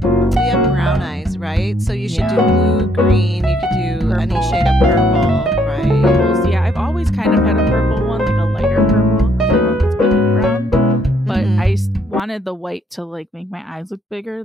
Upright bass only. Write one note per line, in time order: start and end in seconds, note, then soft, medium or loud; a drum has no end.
0.02 0.32 F#1 medium
0.33 0.63 A#1 medium
0.64 0.94 C#2 medium
0.95 1.25 F2 medium
1.25 1.55 F#2 medium
1.56 1.86 G#2 medium
1.87 2.17 B2 medium
2.18 2.47 A2 medium
2.48 2.78 E2 medium
2.79 3.09 F#2 medium
3.10 3.39 G#2 medium
3.40 3.58 C#2 medium
3.59 muted upright bass stroke soft
3.71 4.00 B1 medium
4.00 4.29 A1 medium
4.30 4.60 A#1 medium
4.60 4.91 C2 medium
4.91 5.22 A1 medium
5.22 5.40 F#1 loud
5.41 muted upright bass stroke soft
5.52 5.82 A1 medium
5.83 6.13 C#2 medium
6.14 6.44 D#2 medium
6.44 6.74 F2 medium
6.75 7.05 D#2 medium
7.06 7.24 G2 medium
7.25 muted upright bass stroke soft
7.37 7.66 D#2 medium
7.67 7.96 B1 medium
7.97 8.26 A#1 medium
8.27 8.57 G#1 medium
8.58 8.88 F#1 medium
8.89 9.19 A1 medium
9.19 9.49 B1 medium
9.50 9.79 D#2 medium
9.80 9.98 E2 medium
9.99 muted upright bass stroke soft
10.11 10.41 G#2 medium
10.42 10.72 A#2 medium
10.73 11.02 B2 medium
11.05 11.34 C3 medium
11.34 11.64 G#2 medium
11.64 11.94 G2 medium
11.95 12.20 E2 medium